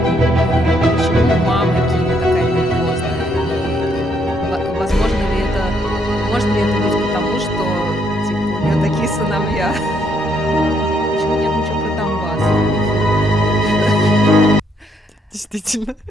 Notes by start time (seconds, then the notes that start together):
Already playing: G3 B3 B4 G5 G#5 B5
0.03 E2 E4 B4 G5
0.19 E1 E2 E4 B4
0.35 E2 E4 G4 E5
0.50 E1 E2 E4 B4 G5
0.65 E2 E4 B4
0.81 E1 E2 D#4 E4 G4 E5 D#6
0.97 E2 E4 B4 G5
1.13 E1 E2 B3 E4 F#4 B4 E6
1.29 E2 F#4 E5
1.45 E1 E2 F#4 B4 F#5
1.60 E2 E4 F#4 B4
1.75 E1 E2 F#4 E5 F#6
1.92 E2 F#4 B4 F#5
2.07 E1 E2 E4 F#4 B4
2.23 E2 F#4 E5
2.39 E1 E2 F#4 B4 F#5 G6
2.55 E2 E4 F#4 B4
2.70 E1 E2 F#4 E5
2.86 E2 F#4 B4 F#5
3.01 D#2 C#4 G4 A#4 C#5 D#5 G5
3.17 D#2 G4 A#4 G5
3.32 D#2 G4 C#5 A#5
3.48 D#2 G4 D#5
3.64 D#2 G4 A#4 G5
3.79 D#2 G4 C#5 A#5
3.85 G6
3.95 D#2 G4 D#5
4.10 D#2 G4 A#4 G5
4.27 D#2 G4 C#5 G5 A#5
4.42 D#2 G4 D#5
4.57 D#2 G4 A#4 G5
4.73 D#2 G4 C#5 A#5
4.88 G#1 G#2 D#3 G#3 B3 D#4 G#4 B4 D#5 G#5 B5 D#6 F6 F#6, concert bass drum, crash
5.84 C#5 C#6
6.76 D#3 G#3 B3 D#4
8.62 D#2 D#3 G3 A#3 D#4 A#4 D#5 G5 G#5 A#5
8.96 D#5 D#6
10.50 D#3 G3 A#3 D#4
12.07 C#6
12.39 G#1 G#2 D#3 G#3 B3 D#4 G#4 B4 D#5 G#5 B5
13.01 B4 B5
14.25 D#3 G#3 B3 D#4